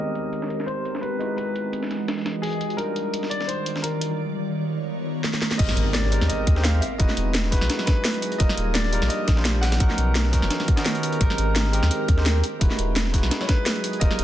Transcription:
Already playing: G#3 C4 D#4 G4 A#4 D#5
0.00 G4 A#4
0.15 closed hi-hat
0.33 closed hi-hat
0.42 snare
0.50 closed hi-hat
0.60 snare
0.66 C5, closed hi-hat
0.85 closed hi-hat
0.95 snare
1.01 B4, closed hi-hat
1.19 E3 G#3 D#4 E4 F#4 B4 D#5, closed hi-hat
1.36 B4, closed hi-hat
1.56 closed hi-hat
1.73 closed hi-hat
1.83 snare
1.91 snare, closed hi-hat
2.08 snare, closed hi-hat
2.18 snare
2.26 snare, closed hi-hat
2.42 G#4, closed hi-hat, open hi-hat
2.53 closed hi-hat
2.61 closed hi-hat
2.70 closed hi-hat
2.77 D#3 G3 D4 D#4 F4 A#4 D5, closed hi-hat
2.96 closed hi-hat
3.14 closed hi-hat
3.23 snare
3.30 D5, closed hi-hat
3.41 snare
3.47 C5, closed hi-hat
3.66 closed hi-hat
3.76 snare
3.82 A#4, closed hi-hat
4.01 closed hi-hat
4.19 B3 A#4 C#5
5.24 snare
5.34 snare
5.42 snare
5.51 snare
5.58 G#1 G#3 C4 D#4 G4 A#4 D#5, kick, closed hi-hat, crash, impact
5.69 snare
5.77 G#1, closed hi-hat
5.93 D5, snare, closed hi-hat
6.04 snare
6.10 G#3 C4 D#4 G4 A#4, closed hi-hat, open hi-hat
6.21 D#2, snare
6.28 D#5, closed hi-hat
6.47 D#2, kick, closed hi-hat
6.56 G#3 C4 D#4 G4 C5, snare
6.63 F5, snare, closed hi-hat
6.81 F#3 G#4 D#5 E5, closed hi-hat, open hi-hat
6.98 E1 G#3 D#4 E4 F#4 B4 D#5, kick, closed hi-hat
7.09 snare
7.17 E1, closed hi-hat
7.35 snare, closed hi-hat
7.44 snare
7.51 G#3 D#4 E4 F#4 B4, kick, snare, closed hi-hat, open hi-hat
7.61 B1, snare
7.70 snare, closed hi-hat
7.79 snare
7.86 B4, kick, snare, closed hi-hat
8.05 snare, closed hi-hat, open hi-hat
8.14 closed hi-hat
8.22 closed hi-hat, open hi-hat
8.32 closed hi-hat
8.38 D#1 F3 G3 A#3 D#4 F4 G4 A#4 D#5 D6, kick, closed hi-hat
8.49 snare
8.57 D#1, closed hi-hat
8.74 D5, snare, closed hi-hat
8.84 snare
8.91 G3 D4 D#4 F4 A#4, closed hi-hat, open hi-hat
9.02 A#1, snare
9.08 D#5, closed hi-hat
9.28 A#1, kick, snare, closed hi-hat
9.35 G3 D4 D#4 F4 C5, snare
9.45 snare, closed hi-hat
9.61 F#5, snare, closed hi-hat, open hi-hat
9.72 snare, closed hi-hat
9.79 B1 D#3 B3 C#4 D#4 F#4 A#4, kick, closed hi-hat
9.90 snare
9.98 B1, closed hi-hat
10.15 snare, closed hi-hat
10.25 snare
10.31 B3 C#4 D#4 F#4 A#4, kick, snare, closed hi-hat, open hi-hat
10.42 F#1, snare
10.50 snare, closed hi-hat
10.60 snare
10.68 kick, closed hi-hat
10.76 B3 C#4 D#4 F#4 A#4, snare, closed hi-hat
10.86 snare, closed hi-hat
10.95 closed hi-hat
11.03 closed hi-hat, open hi-hat
11.13 closed hi-hat
11.19 G#1 G#3 C4 D#4 G4 A#4, kick, closed hi-hat
11.30 snare
11.38 G#1, closed hi-hat
11.56 snare, closed hi-hat
11.65 snare
11.72 G#3 C4 D#4 G4 A#4, closed hi-hat, open hi-hat
11.83 D#2, snare
11.91 closed hi-hat
12.08 D#2, kick, closed hi-hat
12.17 G#3 C4 D#4 G4 C5, snare
12.26 snare, closed hi-hat
12.44 F#3 G#4 D#5, closed hi-hat, open hi-hat
12.60 E1 G#3 D#4 E4 F#4 B4, kick, closed hi-hat
12.71 snare
12.79 E1, closed hi-hat
12.96 snare, closed hi-hat
13.05 snare
13.12 G#3 D#4 E4 F#4 B4, kick, snare, closed hi-hat, open hi-hat
13.23 B1, snare
13.31 snare, closed hi-hat
13.41 C#5, snare
13.47 B4, kick, snare, closed hi-hat
13.66 snare, closed hi-hat, open hi-hat
13.76 closed hi-hat
13.84 closed hi-hat, open hi-hat
13.93 closed hi-hat
14.00 D#1 F3 G3 A#3 D#4 F4 G4 A#4 D#5 D6, kick, closed hi-hat
14.11 snare
14.19 D#1, closed hi-hat

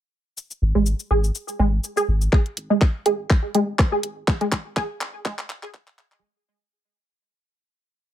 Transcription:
0.37 cabasa
0.51 cabasa
0.62 G#1
0.75 G#1 G#3
0.86 cabasa
1.00 cabasa
1.11 G#1 G#4
1.24 cabasa
1.35 cabasa
1.48 cabasa
1.59 G#1 G#3
1.84 cabasa
1.97 G#4, cabasa
2.08 G#1
2.21 cabasa
2.33 kick, clap
2.46 closed hi-hat
2.57 G#1, closed hi-hat
2.70 G#1 G#3
2.81 kick, clap
3.06 G#1 G#4, closed hi-hat
3.30 kick, clap
3.55 G#1 G#3, closed hi-hat
3.79 kick, cross-stick, clap
3.92 G#4
4.03 G#1, closed hi-hat
4.28 kick, clap
4.41 G#3, closed hi-hat
4.52 G#1, kick, clap, closed hi-hat
4.65 G#1
4.77 G#4, kick, clap
5.01 G#1, clap, closed hi-hat
5.25 G#3, kick, clap
5.39 clap
5.50 G#1, clap, closed hi-hat
5.63 G#4, clap
5.74 kick, clap
5.87 clap
5.98 clap, closed hi-hat
6.12 G#3, clap

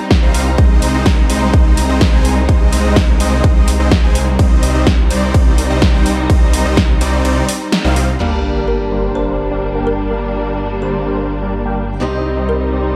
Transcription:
Already playing: G3 C4 D#4
0.11 kick, snare
0.23 C2 G3 C4 D#4 C5 F5
0.34 open hi-hat
0.58 C2 G#3 C4 D#4 C5 D#5, kick, ride
0.82 open hi-hat
0.94 C2 G#3 C4 D#4 C5 D#5
1.06 kick, snare, ride
1.30 C2 G#3 C4 D#4 C5 D#5, open hi-hat
1.53 C2 C4, kick, ride
1.77 open hi-hat
1.89 C2 G#3 C4 D#4 C5 D#5
2.01 kick, snare, ride
2.13 C2 G#3 C4 D#4 C5 G#5
2.25 open hi-hat
2.49 C2 G#3 C4 D#4 C5 D#5, kick, ride
2.73 open hi-hat
2.84 C2 G#3 C4 D#4 C5 D#5
2.96 kick, snare, ride
3.20 C2 G#3 C4 D#4 C5 D#5, open hi-hat
3.44 C2, kick, ride
3.68 open hi-hat
3.80 C2 G#3 C4 D#4 C5 D#5
3.91 kick, snare, ride
4.03 C2 G#3 C4 D#4 C5 G#5
4.15 open hi-hat
4.39 C2 G3 C4 D#4 C5 D#5, kick, ride
4.63 open hi-hat
4.75 C2 G3 C4 D#4 C5 D#5
4.87 kick, snare, ride
5.11 C2 G3 C4 D#4 C5 D5, open hi-hat
5.34 C2 G3 C4 D#4 C5 D5, kick, ride
5.58 open hi-hat
5.70 C2 G3 C4 D#4 C5 D#5
5.82 kick, snare, ride
5.94 C2 G3 C4 D#4 C5 G5
6.06 open hi-hat
6.30 C2 G3 C4 D#4 C5 D#5, kick, ride
6.53 open hi-hat
6.65 C2 G3 C4 D#4 C5 D#5
6.77 kick, snare, ride
7.01 C2 G3 C4 D#4 C5 D5, open hi-hat
7.25 C2 G3 C4 D#4 C5 D5, ride
7.49 open hi-hat
7.72 snare, ride
7.84 C2 G3 C4 D#4 C5 F5
7.96 open hi-hat
8.19 G1 G2 G3 A#3 D4 G4 A#4 D5, crash, sub drop
8.56 G3 A#3 D4 A#4 D5
8.68 A#4
8.92 G3 A#3 D4 A#4 C5
9.15 G3 A#3 D4 A#4 C5
9.51 G3 A#3 D4 A#4 D5
9.75 G3 A#3 D4 A#4 G5
9.87 A#4
10.11 G3 A#3 D4 A#4 D5
10.46 G3 A#3 D4 A#4 D5
10.82 G3 A#3 D4 G4 A#4 C5
11.06 G3 A#3 D4 A#4 C5
11.42 G3 A#3 D4 A#4 D5
11.65 G3 A#3 D4 A#4 G5
12.00 C2 C3 G3 C4 D#4 G4 C5 D#5
12.37 G3 C4 D#4 C5 D#5
12.49 A#4
12.73 G3 C4 D#4 C5 D5

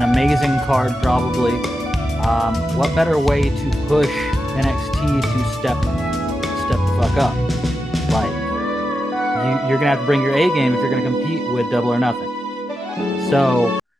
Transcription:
Already playing: A3 B3 C#4 D4 E4 B4 D5 F#5 D6
0.14 D2, kick, closed hi-hat
0.28 B2, cross-stick, closed hi-hat
0.43 C#5 C#6, cross-stick, closed hi-hat
0.59 closed hi-hat
0.73 A2 E5, closed hi-hat
0.88 B2, closed hi-hat
1.01 E2 A3 B3 D4 E4 B4 D5 D6, kick, closed hi-hat
1.06 B4
1.18 closed hi-hat
1.31 A3 B3 D4 E4, closed hi-hat
1.35 B4
1.46 A3 B3 D4 E4 B4, closed hi-hat
1.50 muted fingered electric bass stroke
1.64 D5, cross-stick, closed hi-hat
1.80 muted fingered electric bass stroke, closed hi-hat
1.86 F#5
1.94 D2 E5, kick, closed hi-hat
2.09 closed hi-hat
2.23 B4 B5, kick, closed hi-hat
2.40 closed hi-hat
2.55 E2, closed hi-hat
2.69 E3, cross-stick, closed hi-hat
2.83 E2, cross-stick, closed hi-hat
2.99 cross-stick, closed hi-hat
3.13 open hi-hat
3.28 A1, kick, closed hi-hat
3.40 B1 A3 C#4 D4 E4 A4 A5, kick, closed hi-hat
3.45 B4
3.58 closed hi-hat
3.71 A3 C#4 D4 E4, kick, closed hi-hat
3.75 B4
3.87 A3 C#4 D4 E4 B4, muted fingered electric bass stroke, closed hi-hat
4.03 B4, cross-stick, closed hi-hat
4.19 muted fingered electric bass stroke, closed hi-hat
4.33 C#2 C#5, kick, closed hi-hat
4.48 closed hi-hat
4.62 kick, closed hi-hat
4.78 closed hi-hat
4.93 D2 E5, kick, closed hi-hat
5.07 B2, closed hi-hat
5.22 A2 A4 A5, cross-stick, closed hi-hat
5.26 D5
5.38 cross-stick, closed hi-hat
5.53 closed hi-hat
5.66 D2 C#5, closed hi-hat
5.80 E2 A3 B3 D4 E4 G#5, kick, closed hi-hat
5.84 G#4 B4 E5
5.98 closed hi-hat
6.11 A3 B3 D4 E4 B4, closed hi-hat
6.26 A3 B3 D4 E4 B4, closed hi-hat
6.30 C#5, muted fingered electric bass stroke
6.43 cross-stick, closed hi-hat
6.59 muted fingered electric bass stroke, closed hi-hat
6.72 F#2 B4, kick, closed hi-hat
6.87 closed hi-hat
7.00 B1 A3 C#4 D4 F#4 B4 F#5, kick, snare
7.19 B2, snare
7.34 B1
7.49 C#2, snare
7.63 B1, snare
7.93 D2, snare
8.09 snare
8.21 G#3 B3 D4 E4 B4 C#5 B5
8.51 G#3 B3 D4 E4 D5
8.55 A4
8.61 B4
8.91 C#5
9.12 F#5
9.35 D#5
9.43 E5
9.94 C#5
10.02 D4 D5
10.33 B4
10.60 G#3 B3 D4 E4 D5
10.89 G#3 B3 D4 E4
10.93 B4
12.70 D4 D5
12.78 E4 E5
12.84 F#4 F#5
12.92 G#4 G#5
12.97 F#3 A3 C#4 E4 G#4 A4
13.01 A5
13.26 F#3 A3 C#4 E4 A4
13.63 C#5

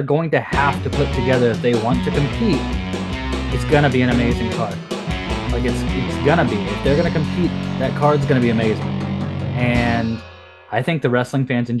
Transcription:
0.52 F#1 F#2 F#3, kick, snare, ride
0.72 F#1 F#2, ride
0.92 C#2 C#3 C#4, snare, ride
1.13 F#2 F#3 F#4, kick, ride
1.31 muted picked electric bass stroke, muted distorted electric guitar stroke, snare, ride
1.52 muted picked electric bass stroke, muted distorted electric guitar stroke, ride
1.73 snare, ride
1.91 F#1 F#2 F#3, kick, ride
2.11 A1 A2 A3, kick, snare, ride
2.31 B1 B2 B3, kick, ride
2.53 snare, ride
2.70 F#1 F#2 F#3, kick, ride
2.93 snare, ride
3.10 C2 C3 C4, kick, ride
3.32 snare, ride
3.49 B1 B2 B3, kick, ride
3.69 F#2 F#3, kick, snare, ride
3.89 F#1 F#2, ride
4.09 C#2 C#3 C#4, snare, ride
4.29 F#2 F#3 F#4, kick, ride
4.49 muted distorted electric guitar stroke, muted picked electric bass stroke, snare, ride
4.69 muted picked electric bass stroke, muted distorted electric guitar stroke, ride
4.91 snare, ride
5.08 F#1 F#2 F#3, kick, ride
5.27 A1 A2 A3, kick, snare, ride
5.47 B1 B2 B3, kick, ride
5.68 snare, ride
5.87 F#1 F#2 F#3, kick, ride
6.05 E1 E2 E3, snare
6.27 snare
6.45 F#1 F#2 F#3, snare
6.64 A1 A2 A3, snare
6.85 F#1 F#2 C#3, kick, crash
6.89 F#3
7.05 kick, crash
7.24 crash
7.44 kick, crash
7.63 crash
7.83 kick, crash
8.02 crash
8.22 kick, crash
8.42 crash
8.61 snare
8.81 high tom
9.01 high tom
9.21 mid tom
9.39 mid tom
9.59 floor tom
9.73 F#1 F#2 C#3 F#3, kick, snare, crash

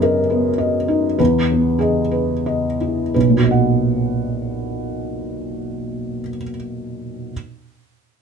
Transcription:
Already playing: F#2 B3 G#4
0.02 A#4 D#5
0.30 B3
0.58 D#5
0.88 D#4
1.19 E2 B4
1.52 B3
1.79 G#4 D#5
2.11 B4
2.46 D#5
2.81 E4
3.14 B1 B4
3.23 B2
3.30 A#2
3.37 F#4
3.44 D#5
3.51 F#5

